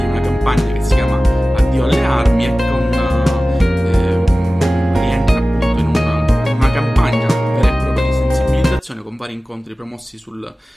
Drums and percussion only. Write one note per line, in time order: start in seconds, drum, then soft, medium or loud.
0.24 closed hi-hat medium
0.41 closed hi-hat soft
0.57 snare medium
0.57 clap medium
0.57 closed hi-hat medium
0.91 kick medium
0.91 closed hi-hat medium
1.08 closed hi-hat medium
1.25 kick medium
1.25 closed hi-hat medium
1.42 closed hi-hat soft
1.58 kick medium
1.58 closed hi-hat medium
1.75 closed hi-hat soft
1.92 snare medium
1.92 clap medium
1.92 closed hi-hat medium
2.09 closed hi-hat soft
2.26 kick medium
2.26 closed hi-hat medium
2.43 closed hi-hat medium
2.59 closed hi-hat medium
2.93 closed hi-hat medium
3.10 closed hi-hat soft
3.26 snare medium
3.26 clap medium
3.26 closed hi-hat medium
3.60 kick medium
3.60 closed hi-hat medium
3.77 closed hi-hat medium
3.94 kick medium
3.94 closed hi-hat medium
4.11 closed hi-hat soft
4.28 kick medium
4.28 closed hi-hat medium
4.44 closed hi-hat soft
4.61 snare loud
4.61 clap medium
4.61 closed hi-hat medium
4.96 closed hi-hat medium
5.12 closed hi-hat medium
5.28 kick medium
5.28 closed hi-hat medium
5.62 closed hi-hat medium
5.79 closed hi-hat soft
5.95 snare loud
5.95 clap medium
5.95 closed hi-hat medium
6.28 kick medium
6.28 closed hi-hat medium
6.45 snare soft
6.45 closed hi-hat medium
6.62 kick medium
6.62 closed hi-hat medium
6.96 kick medium
6.96 closed hi-hat medium
7.12 closed hi-hat soft
7.29 snare medium
7.29 clap medium
7.29 closed hi-hat medium
7.46 closed hi-hat soft
7.63 kick medium
7.63 closed hi-hat medium
7.80 closed hi-hat medium
7.96 closed hi-hat medium
8.14 closed hi-hat soft
8.30 closed hi-hat medium
8.47 closed hi-hat medium
8.64 snare medium
8.64 clap medium
8.64 closed hi-hat medium